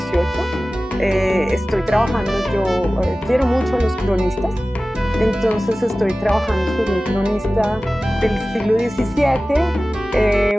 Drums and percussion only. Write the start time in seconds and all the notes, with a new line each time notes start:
0.14 high bongo
0.34 high bongo
0.53 high bongo, low bongo
0.72 high bongo
0.91 high bongo
1.10 high bongo
1.30 high bongo
1.69 high bongo
1.88 high bongo
2.07 high bongo, low bongo
2.26 high bongo
2.45 high bongo
2.65 high bongo
2.84 high bongo
3.22 high bongo
3.42 high bongo
3.61 high bongo, low bongo
3.79 high bongo
3.98 high bongo
4.18 high bongo
4.37 high bongo
4.75 high bongo
4.95 high bongo
5.14 high bongo, low bongo
5.33 high bongo
5.51 high bongo
5.71 high bongo
5.90 high bongo
6.29 high bongo
6.48 high bongo
6.67 high bongo, low bongo
6.86 high bongo
7.06 high bongo
7.25 high bongo
7.45 high bongo
7.83 high bongo
8.02 high bongo
8.22 high bongo, low bongo
8.41 high bongo
8.60 high bongo
8.79 high bongo
8.98 high bongo
9.36 high bongo
9.55 high bongo
9.75 high bongo, low bongo
9.93 high bongo
10.12 high bongo
10.32 high bongo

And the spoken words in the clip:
XVIII. estoy trabajando, yo quiero mucho a los cronistas, entonces estoy trabajando sobre un cronista del siglo XVII, eh,